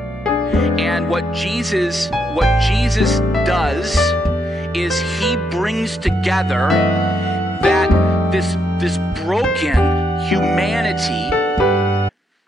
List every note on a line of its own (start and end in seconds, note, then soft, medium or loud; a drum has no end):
0.00 0.50 B1 medium
0.00 0.51 B2 medium
0.00 0.53 F3 soft
0.00 0.53 A3 soft
0.00 0.54 A3 soft
0.00 0.53 B3 soft
0.00 0.26 D4 medium
0.00 6.03 D5 medium
0.00 0.28 F5 medium
0.26 0.57 D4 medium
0.26 2.07 G#4 medium
0.53 2.06 E2 medium
0.53 2.39 G#3 soft
0.53 2.40 B3 soft
0.53 2.41 C4 soft
0.53 6.04 D4 medium
0.53 2.25 G#4 soft
0.59 2.42 D4 medium
2.11 2.38 B1 medium
2.11 2.39 G#5 medium
2.41 3.60 A1 medium
2.41 6.04 G4 soft
2.41 6.05 A4 soft
2.41 4.22 C5 medium
2.41 3.36 G5 medium
3.00 6.06 G3 soft
3.00 6.07 A3 soft
3.04 6.08 C4 soft
3.04 6.08 D4 soft
3.34 3.98 E5 medium
3.64 3.92 D2 soft
3.94 4.22 E2 medium
3.94 4.84 D5 medium
4.25 6.04 E2 medium
4.90 5.16 C5 medium
5.22 5.92 B4 medium
6.07 7.58 F#2 medium
6.07 7.89 E3 medium
6.07 9.58 A4 soft
6.07 7.89 F#5 medium
6.70 7.91 E3 soft
6.70 7.90 A3 soft
6.70 7.91 C4 soft
6.70 7.59 E5 medium
6.76 6.78 D#5 medium
7.61 7.88 E2 medium
7.61 9.42 G4 medium
7.65 7.93 D#4 medium
7.89 9.09 F2 medium
7.89 9.73 G3 soft
7.89 9.74 A3 soft
7.89 9.75 C4 soft
7.89 9.58 D#4 medium
7.89 9.58 G5 medium
7.94 9.75 D#4 medium
9.12 9.41 G2 soft
9.44 9.72 F2 medium
9.44 9.71 C5 medium
9.74 11.25 E2 medium
9.74 12.09 D4 medium
9.74 10.63 G4 medium
9.74 12.09 F#5 medium
9.79 10.37 D4 soft
10.31 12.09 G3 soft
10.31 12.09 B3 soft
10.38 12.09 D4 soft
10.43 12.09 F#5 soft
11.29 11.60 A4 medium
11.29 muted upright bass stroke soft
11.58 12.09 G2 medium
11.58 12.09 G4 medium
11.58 12.09 B4 medium